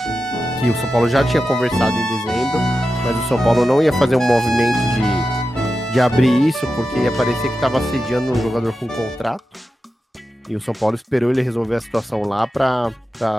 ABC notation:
X:1
M:4/4
L:1/16
Q:1/4=109
K:D
V:1 name="Violin"
a8 b4 c'4 | b4 b4 f8 | ^g4 b4 a8 | b8 a4 f4 |
f2 z12 z2 |]
V:2 name="Bandoneon"
f4 e4 ^d2 d2 a4 | f4 e4 ^d4 b2 ^g2- | ^g4 f2 f2 e4 f c A d- | d12 z4 |
d2 z12 z2 |]
V:3 name="String section"
[B,CA]2 [B,CA]6 [B,^DA]2 z2 [B,DA]2 z2 | [B,EF]2 [B,EF]6 [B,^DF]2 z2 [B,DF]2 z2 | [DE^G]2 [DEG]6 [CFA]2 z2 [CFA]2 z2 | [DFA]2 [DFA]6 [DFA]2 z2 [CGA]2 z2 |
[DFA]2 z12 z2 |]
V:4 name="Upright piano" clef=bass
[A,,,A,,C,A,B,E]2 [E,,,E,,C,A,B,E]6 [B,,,B,,^D,A,B,F]2 z2 [F,,,F,,D,A,B,F]2 z2 | [E,,E,F,B,F]2 [B,,,B,,E,F,B,F]6 [B,,,B,,^D,F,B,F]2 z2 [F,,,F,,D,F,B,F]2 z2 | [E,,D,E,^G,B,E]2 [B,,,B,,D,G,B,E]6 [A,,,A,,C,F,A,E]2 z2 [E,,,E,,C,F,A,E]2 z2 | [D,,D,F,A,F]2 [A,,,A,,D,F,A,F]6 [D,,D,F,A,F]2 z2 [A,,,A,,C,G,A,E]2 z2 |
[D,,A,DF]2 z12 z2 |]
V:5 name="Double bass" clef=bass
A,,,2 E,,,6 B,,,2 z2 F,,,2 z2 | E,,2 B,,,6 B,,,2 z2 F,,,2 z2 | E,,2 B,,,6 A,,,2 z2 E,,,2 z2 | D,,2 A,,,6 D,,2 z2 A,,,2 z2 |
D,,2 z12 z2 |]